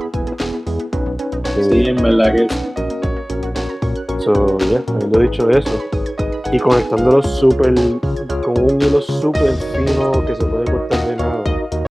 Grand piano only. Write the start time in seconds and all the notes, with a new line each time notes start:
1.44 C#5
1.97 D#5
2.23 F#5
2.76 D#5
3.02 C#5
3.55 C#5
5.65 C#5
6.18 D#5
6.44 F#5
6.70 G#5
6.97 F5
9.34 D#5
9.60 C#5
9.86 D#5
10.13 D#5
10.91 F#5
11.18 F5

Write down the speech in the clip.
sí, en verdad que sí. So, yeah, habiendo dicho eso, y conectándolo súper, con un hilo súper fino que se puede cortar de nada,